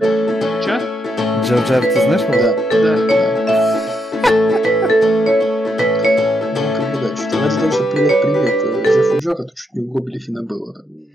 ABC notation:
X:1
M:4/4
L:1/8
Q:"Swing" 1/4=156
K:Amix
V:1 name="Marimba"
A2 z6 | z B c2 B2 A2 | c2 e2 z2 A2 | B A2 c3 B c- |
c2 z6 | z B c2 B2 A2 |]
V:2 name="Steel-string acoustic guitar"
[A,,E,A,CEA] [A,CEA] [A,,E,A,CEA] [A,CEA] [A,CEA] [A,CEA] [A,,E,A,CEA] [A,CEA] | [A,,E,A,CEA] [A,CEA] [A,,E,A,CEA] [A,CEA] [A,CEA] [A,CEA] [A,,E,A,CEA] [A,CEA] | [A,,E,A,CEA] [A,CEA] [A,,E,A,CEA] [A,CEA] [A,CEA] [A,CEA] [A,,E,A,CEA] [A,CEA] | [A,,E,A,CEA] [A,CEA] [A,,E,A,CEA] [A,CEA] [A,CEA] [A,CEA] [A,,E,A,CEA] [A,CEA] |
[A,,E,A,CEA] [A,CEA] [A,,E,A,CEA] [A,CEA] [A,CEA] [A,CEA] [A,,E,A,CEA] [A,CEA] | [G,DGB] [DGB] [G,DGB] [DGB] [G,DGB] [DGB] [G,DGB] [DGB] |]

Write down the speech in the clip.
Че? Джефф Джаред из Нэшвилла? Да, да, да. Ну, как бы да, чуть. Ради того, чтобы передать привет э, Джеффу Джареду, чуть не угробили Фина было.